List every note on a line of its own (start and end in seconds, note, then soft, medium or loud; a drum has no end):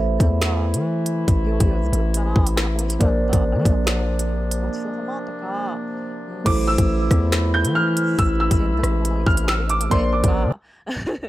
0.00 0.19 A1 loud
0.00 6.42 C3 medium
0.00 2.97 E3 medium
0.00 2.96 A3 medium
0.00 2.97 A3 medium
0.00 2.97 E4 medium
0.00 2.96 A4 medium
0.00 2.97 C5 medium
0.00 2.97 E5 medium
0.20 0.75 E2 loud
0.20 kick loud
0.20 closed hi-hat medium
0.42 finger snap medium
0.42 snare loud
0.42 closed hi-hat medium
0.74 1.25 E3 loud
0.74 closed hi-hat medium
1.06 closed hi-hat medium
1.28 1.59 A1 loud
1.28 kick loud
1.28 closed hi-hat medium
1.60 1.83 A1 loud
1.60 kick medium
1.60 closed hi-hat medium
1.82 1.92 C2 loud
1.93 2.34 A1 loud
1.93 closed hi-hat medium
2.14 closed hi-hat medium
2.36 2.98 A1 loud
2.36 kick loud
2.47 closed hi-hat medium
2.57 finger snap medium
2.57 snare loud
2.79 closed hi-hat medium
2.90 closed hi-hat medium
2.99 3.24 A#1 loud
2.99 6.42 F3 medium
2.99 6.41 A#3 medium
2.99 6.42 A#3 medium
2.99 6.42 D4 medium
2.99 6.42 A#4 medium
2.99 6.42 C5 medium
2.99 6.43 D5 medium
2.99 kick loud
2.99 closed hi-hat medium
3.22 3.32 A1 loud
3.33 3.56 A1 loud
3.33 kick medium
3.33 closed hi-hat medium
3.54 3.65 F3 loud
3.65 4.69 A#1 loud
3.65 kick medium
3.65 closed hi-hat medium
3.87 finger snap medium
3.87 snare loud
3.87 closed hi-hat medium
4.19 closed hi-hat medium
4.51 closed hi-hat medium
6.44 6.77 A1 loud
6.44 10.52 C3 medium
6.44 9.74 E3 medium
6.44 9.86 A3 medium
6.44 9.74 A3 medium
6.44 9.74 E4 medium
6.44 9.88 E4 medium
6.44 9.87 A4 medium
6.44 9.87 C5 medium
6.44 6.65 D6 loud
6.44 kick loud
6.44 closed hi-hat medium
6.44 crash loud
6.67 7.50 E6 medium
6.78 7.09 A1 loud
6.78 kick medium
6.78 closed hi-hat medium
7.11 7.66 E2 loud
7.11 kick loud
7.11 cross-stick medium
7.11 closed hi-hat medium
7.32 finger snap loud
7.32 snare loud
7.32 closed hi-hat medium
7.54 7.73 G6 medium
7.65 8.16 E3 loud
7.65 closed hi-hat medium
7.75 8.16 F6 medium
7.97 closed hi-hat medium
8.19 8.50 A1 loud
8.19 8.38 E6 loud
8.19 kick loud
8.19 closed hi-hat medium
8.40 9.22 E6 medium
8.51 8.74 A1 loud
8.51 kick medium
8.51 closed hi-hat medium
8.72 8.83 C2 loud
8.83 9.25 A1 loud
8.83 cross-stick medium
8.83 closed hi-hat medium
9.05 closed hi-hat medium
9.26 9.89 A1 loud
9.26 9.46 F6 medium
9.26 kick loud
9.37 closed hi-hat medium
9.48 9.67 E6 medium
9.48 finger snap medium
9.48 snare loud
9.69 9.89 D6 medium
9.69 closed hi-hat medium
9.81 closed hi-hat medium
9.90 10.14 A#1 loud
9.90 10.52 F3 medium
9.90 10.52 A#3 medium
9.90 10.52 D4 medium
9.90 10.52 A#4 medium
9.90 10.52 C5 medium
9.90 10.52 D5 medium
9.90 10.11 C6 loud
9.90 kick loud
9.90 closed hi-hat medium
10.13 10.23 A1 loud
10.13 10.52 D6 medium
10.24 10.47 A1 loud
10.24 kick loud
10.24 closed hi-hat medium
10.45 10.52 F3 loud